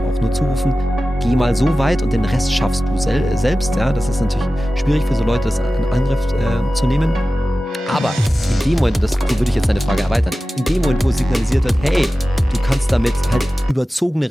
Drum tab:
CC |----------------|----------------|----------------|----------------|
HH |----------------|----------------|----------------|----------------|
SD |----------------|----------------|----------------|----------------|
T1 |----------------|----------------|----------------|----------------|
T2 |----------------|----------------|----------------|----------------|
BD |----------------|----------------|----------------|----------------|

CC |----------------|----------------|x---------------|----------------|
HH |----------------|----------------|x-x-x-x-x-xxxxx-|x-x-x-x-xxxxxxx-|
SD |----------------|----------------|----o-------o---|----o---o---o---|
T1 |----------------|------------oo--|----------------|----------------|
T2 |----------------|---------------o|----------------|----------------|
BD |----------------|----------------|o-----o-o-------|o-----o---------|

CC |----------------|----------------|
HH |x-x-x-x-x-xxxxx-|x-x-x-x-xxxxxxx-|
SD |----o-------o---|----o---o---o---|
T1 |----------------|----------------|
T2 |----------------|----------------|
BD |o-----o-o-------|o-----o---------|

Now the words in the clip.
auch nur zurufen, geh mal so weit und den Rest schaffst du sel selbst. Ja, das ist natürlich schwierig für so Leute, das in Angriff äh, zu nehmen. Aber in dem Moment, und das, so würde ich jetzt deine Frage erweitern, in dem Moment, wo signalisiert wird, hey, du kannst damit halt überzogene